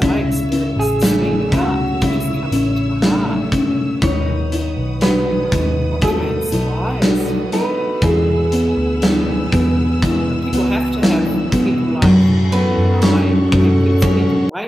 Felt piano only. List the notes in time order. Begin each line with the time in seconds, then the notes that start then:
0.02 C#3
0.52 C#4
1.02 A3
1.52 C#4
2.02 C#3
2.52 C#4
3.02 A3
3.53 C#4
4.02 D#3
4.53 D#4
5.02 F#4
5.52 D#4
6.02 F#4
6.52 D#4
7.02 F#4
7.53 D#4
8.02 E3
8.52 B3
9.02 E3
9.52 B3
10.02 E3
10.52 B3
11.02 E3 C#5
11.52 B3
12.02 F#3
12.52 F#3
13.02 F#3
13.53 F#3
14.02 F#3